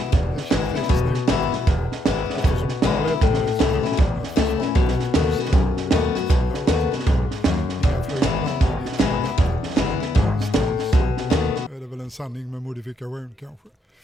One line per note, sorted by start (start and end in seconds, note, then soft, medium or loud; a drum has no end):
0.00 0.13 B3 soft
0.00 0.12 E4 medium
0.12 0.34 E1 medium
0.12 0.87 E2 loud
0.12 kick loud
0.12 snare soft
0.37 muted upright bass stroke medium
0.37 snare soft
0.50 0.73 G#1 medium
0.50 0.74 E3 medium
0.50 0.75 G#3 medium
0.50 0.75 B3 medium
0.50 0.74 E4 loud
0.50 snare loud
0.50 hi-hat pedal loud
0.75 0.90 B3 soft
0.75 0.89 E4 medium
0.75 muted upright bass stroke medium
0.75 snare soft
0.82 snare soft
0.89 1.11 E1 loud
0.89 1.64 B2 loud
0.89 kick loud
0.89 snare soft
1.14 muted upright bass stroke medium
1.14 snare soft
1.28 1.50 G#1 loud
1.28 1.52 E3 medium
1.28 1.52 G#3 medium
1.28 1.52 B3 medium
1.28 1.51 E4 loud
1.28 snare loud
1.28 hi-hat pedal medium
1.52 1.67 B3 soft
1.52 1.66 E4 medium
1.52 muted upright bass stroke medium
1.52 snare soft
1.67 1.88 E1 medium
1.67 2.42 E2 loud
1.67 kick loud
1.67 snare soft
1.92 muted upright bass stroke medium
1.92 snare soft
2.06 2.27 G#1 medium
2.06 2.43 E3 medium
2.06 2.43 G#3 medium
2.06 2.44 B3 medium
2.06 2.44 E4 medium
2.06 snare loud
2.06 hi-hat pedal loud
2.30 snare soft
2.37 snare soft
2.44 2.65 E1 loud
2.44 3.19 B2 medium
2.44 kick loud
2.44 snare soft
2.69 muted upright bass stroke medium
2.69 snare soft
2.82 3.04 G#1 loud
2.82 3.07 E3 medium
2.82 3.07 G#3 medium
2.82 3.07 B3 loud
2.82 3.06 E4 loud
2.82 snare loud
2.82 hi-hat pedal medium
3.07 3.22 B3 soft
3.07 3.21 E4 medium
3.07 muted upright bass stroke medium
3.07 snare soft
3.21 3.42 A1 medium
3.21 3.96 A2 loud
3.21 kick loud
3.21 snare soft
3.34 snare soft
3.45 muted upright bass stroke medium
3.45 snare soft
3.59 3.81 C#2 medium
3.59 3.83 E3 medium
3.59 3.83 A3 medium
3.59 3.84 C#4 medium
3.59 3.82 E4 medium
3.59 snare loud
3.59 hi-hat pedal medium
3.83 3.99 C#4 medium
3.83 3.97 E4 medium
3.83 muted upright bass stroke medium
3.83 snare soft
3.92 snare soft
3.97 4.20 A1 medium
3.97 4.72 E2 medium
3.97 kick loud
3.97 snare soft
4.23 muted upright bass stroke medium
4.23 snare soft
4.36 4.58 C#2 loud
4.36 4.60 E3 medium
4.36 4.60 A3 loud
4.36 4.61 C#4 medium
4.36 4.58 E4 loud
4.36 snare loud
4.36 hi-hat pedal medium
4.60 4.75 C#4 medium
4.60 4.74 E4 medium
4.60 muted upright bass stroke medium
4.60 snare soft
4.75 4.97 B1 medium
4.75 5.50 B2 medium
4.75 kick loud
4.75 snare soft
4.88 snare soft
5.00 muted upright bass stroke medium
5.00 snare soft
5.14 5.35 D#2 medium
5.14 5.37 D#3 medium
5.14 5.38 A3 medium
5.14 5.38 B3 medium
5.14 5.37 F#4 medium
5.14 snare loud
5.14 hi-hat pedal medium
5.38 5.53 B3 soft
5.38 5.52 F#4 medium
5.38 snare soft
5.45 snare soft
5.52 5.74 B1 loud
5.52 6.27 F#2 medium
5.52 kick loud
5.52 snare soft
5.77 muted upright bass stroke medium
5.77 snare soft
5.91 6.12 D#2 loud
5.91 6.14 D#3 medium
5.91 6.15 A3 medium
5.91 6.15 B3 loud
5.91 6.14 F#4 medium
5.91 snare loud
5.91 hi-hat pedal medium
6.15 6.30 B3 medium
6.15 6.29 F#4 medium
6.15 muted upright bass stroke medium
6.15 snare soft
6.30 6.51 B1 medium
6.30 7.04 B2 loud
6.30 kick loud
6.30 snare soft
6.54 muted upright bass stroke medium
6.54 snare soft
6.67 6.89 D#2 medium
6.67 6.91 D#3 medium
6.67 6.92 A3 medium
6.67 6.92 B3 medium
6.67 6.90 F#4 medium
6.67 snare loud
6.67 hi-hat pedal loud
6.92 7.07 B3 soft
6.92 7.06 F#4 medium
6.92 muted upright bass stroke medium
6.92 snare soft
6.99 snare soft
7.07 7.28 B1 loud
7.07 7.44 G#2 medium
7.07 kick loud
7.07 snare soft
7.31 muted upright bass stroke medium
7.31 snare soft
7.44 7.66 D#2 loud
7.44 7.82 F#2 medium
7.44 snare loud
7.44 hi-hat pedal medium
7.69 muted upright bass stroke medium
7.69 snare soft
7.83 8.03 E1 medium
7.83 8.58 E2 loud
7.83 kick loud
7.83 snare soft
8.08 muted upright bass stroke medium
8.08 snare soft
8.15 snare soft
8.22 8.42 G#1 medium
8.22 8.46 E3 medium
8.22 8.46 G#3 medium
8.22 8.47 B3 medium
8.22 8.45 E4 medium
8.22 snare loud
8.22 hi-hat pedal loud
8.46 8.61 B3 soft
8.46 8.60 E4 medium
8.46 muted upright bass stroke medium
8.46 snare soft
8.61 8.80 G#1 medium
8.61 9.35 B2 medium
8.61 kick loud
8.61 snare soft
8.85 muted upright bass stroke medium
8.85 snare soft
8.92 snare soft
8.99 9.19 G#1 medium
8.99 9.23 E3 medium
8.99 9.23 G#3 medium
8.99 9.23 B3 medium
8.99 9.22 E4 medium
8.99 snare loud
8.99 hi-hat pedal medium
9.24 9.39 B3 medium
9.24 9.38 E4 medium
9.24 muted upright bass stroke medium
9.24 snare soft
9.38 9.58 E1 medium
9.38 10.12 E2 medium
9.38 kick loud
9.38 snare soft
9.63 muted upright bass stroke medium
9.63 snare soft
9.70 snare soft
9.76 9.96 G#1 medium
9.76 10.00 E3 medium
9.76 10.00 G#3 medium
9.76 10.01 B3 medium
9.76 9.99 E4 medium
9.76 snare loud
9.76 hi-hat pedal medium
10.00 10.16 B3 soft
10.00 10.14 E4 medium
10.00 muted upright bass stroke medium
10.00 snare soft
10.15 10.35 G#1 loud
10.15 10.52 G#2 medium
10.15 kick loud
10.15 snare soft
10.40 muted upright bass stroke medium
10.40 snare soft
10.54 10.74 A1 loud
10.54 10.91 A2 loud
10.54 snare loud
10.54 hi-hat pedal medium
10.79 muted upright bass stroke medium
10.79 snare soft
10.93 11.12 B1 medium
10.93 11.67 B2 medium
10.93 kick loud
10.93 snare soft
11.17 muted upright bass stroke medium
11.17 snare soft
11.30 11.50 D#2 medium
11.30 11.54 D#3 medium
11.30 11.55 A3 medium
11.30 11.55 B3 medium
11.30 11.54 F#4 medium
11.30 snare loud
11.30 hi-hat pedal medium
11.56 11.67 B3 medium
11.56 11.67 F#4 medium
11.56 muted upright bass stroke medium
11.56 snare soft